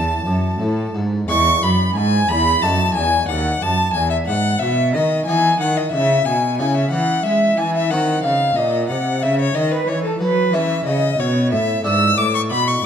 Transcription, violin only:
Already playing: A5
1.29 C#6
1.63 B5
1.96 G#5
2.29 B5
2.62 A5
2.95 G#5
3.29 F#5
3.62 A5
3.94 G#5
4.10 E5
4.27 F#5
4.59 E5
4.94 D#5
5.26 G#5
5.61 F#5
5.77 D#5
5.92 E5
6.25 G#5
6.58 G#5
6.75 E5
6.92 F#5
7.24 E5
7.58 G#5
7.75 E5
7.90 F#5
8.24 F5
8.56 D#5
8.89 F#5
9.23 E5
9.40 C#5
9.56 D#5
9.72 B4
9.88 C#5
10.04 A4
10.21 B4
10.54 E5
10.86 D#5
11.20 C#5
11.53 E5
11.87 E6
12.18 D6
12.35 C#6
12.51 B5
12.68 C#6

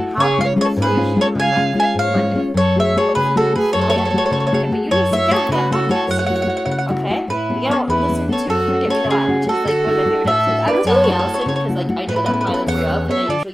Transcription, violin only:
0.22 G#4
0.45 C#5
0.65 A4
0.83 G#4
1.21 A4
1.40 F5
1.81 F5
2.01 C#5
2.59 A4
2.82 C#5
3.00 A4
3.17 G#4
3.38 F#4
3.58 G#4
3.75 A4
4.92 A4
5.15 C#5
5.34 A4
5.53 F#4
5.74 F#4
5.92 A4
6.10 C#5
7.30 E4
7.73 A4
7.89 E4
8.31 A4
8.49 F#4
8.90 A4
9.09 C#4
9.51 F#4
9.70 F#4
10.29 A4
10.68 B4
10.88 A4
12.08 E4
12.70 C#5
13.09 C#5
13.29 A4

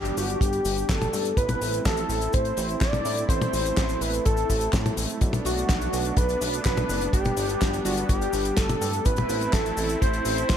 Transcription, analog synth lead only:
Already playing: G4
0.17 F#4
0.41 G4
0.90 A4
1.37 B4
1.86 A4
2.34 C5
2.81 D5
3.29 C5
4.01 B4
4.25 A4
5.46 F#4
6.17 B4
6.65 B4
7.13 G4
7.85 F#4
8.09 G4
8.57 A4
9.05 B4
9.53 A4
10.01 C5

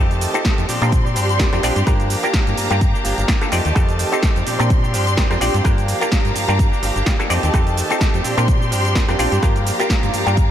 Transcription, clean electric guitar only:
Already playing: D#3 A3
0.00 C4 G4
0.34 A3 C4 G4
0.45 D#3 A3 C4 G4
0.68 F3 C4 D4 G4
1.05 C4 D4 G4
1.15 F3 C4 D4 G4
1.39 F3 C4 D4 G4
1.62 F3 C4 D4 G4
1.76 C4 D4 G4
1.86 F3 A#3 D4 G4
2.23 A#3 D4 G4
2.33 F3 A#3 D4 G4
2.70 A#3 D4 G4
2.94 A#3 D4 G4
3.04 F3 A#3 D4 G4
3.28 F3 A#3 D4 G4
3.51 D#3 A3 C4 G4
3.65 A3 C4 G4
3.75 D#3 A3 C4 G4
4.12 A3 C4 G4
4.23 D#3 A3 C4 G4
4.46 F3 C4 D4 G4
4.83 C4 D4 G4
4.93 F3 C4 D4 G4
5.06 C4 D4 G4
5.17 F3 C4 D4 G4
5.41 F3 C4 D4 G4
5.54 C4 D4 G4
5.64 F3 A#3 D4 G4
6.01 A#3 D4 G4
6.12 F3 A#3 D4 G4
6.48 A#3 D4 G4
6.72 A#3 D4 G4
6.82 F3 A#3 D4 G4
6.95 A#3 D4 G4
7.06 F3 A#3 D4 G4
7.30 D#3 A3 C4 G4
7.43 A3 C4 G4
7.53 D#3 A3 C4 G4
7.90 A3 C4 G4
8.00 D#3 A3 C4 G4
8.24 F3 C4 D4 G4
8.60 C4 D4 G4
8.71 F3 C4 D4 G4
8.95 F3 C4 D4 G4
9.18 F3 C4 D4 G4
9.32 C4 D4 G4
9.42 F3 A#3 D4 G4
9.79 A#3 D4 G4
9.89 F3 A#3 D4 G4
10.26 A#3 D4 G4

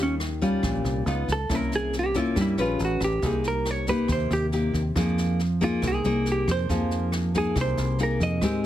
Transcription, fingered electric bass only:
Already playing: D#2
0.63 A#1
0.84 C2
1.06 C#2
1.28 C#2
1.49 C2
2.36 G2
2.57 A#1
2.80 A1
3.00 A1
3.22 C2
4.09 D#2
4.30 D#2
4.74 D#2
4.96 F2
5.83 C2
6.04 C2
6.47 F2
6.69 F2
7.56 C2
7.77 C2
8.20 F2
8.42 G#2

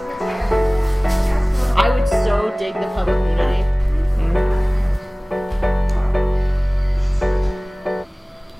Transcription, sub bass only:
0.40 E1
0.52 F#1
2.12 F#1
2.95 E1
3.07 F#1
5.51 E1
5.63 F#1
7.22 F#1

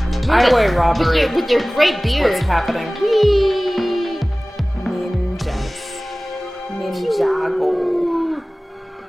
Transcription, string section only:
Already playing: F4 C5 G5
1.06 G4
1.26 D5
5.41 F4
5.51 C5
5.60 G5

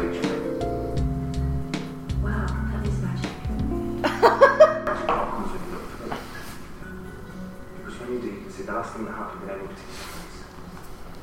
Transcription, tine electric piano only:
Already playing: C4 F4 A4 C5 D5 E5 F5
0.23 D4 A#4
0.45 E4 C5
0.61 G#4 F5
0.98 D#3 F3 C4
3.50 A3
3.57 C4
3.64 D4
3.71 F4

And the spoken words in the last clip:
Picture frame. Wow, that is magic. comes with luck. Because when you do, you can see the last thing that happened in any particular place.